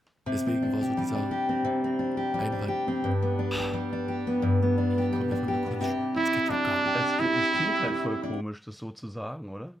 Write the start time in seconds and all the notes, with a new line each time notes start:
0.26 C3
0.47 C4
0.62 D4
0.82 G4
0.97 G3
1.15 D4
1.31 G4
1.49 C4
1.65 C3
1.84 C4
1.99 D4
2.17 G4
2.34 G3
2.52 D4
2.68 G4
2.88 C4
3.04 G2
3.22 B3
3.39 D4
3.58 G4
3.73 G3
3.93 D4
4.08 G4
4.27 B3
4.42 G2
4.62 B3
4.78 D4
4.98 G4
5.13 G3
5.32 D4
5.48 G4
5.66 B3
5.81 C3 G4
6.16 E4
6.50 D4
6.86 G4
7.19 E4
7.54 G4
7.88 E4
8.23 D4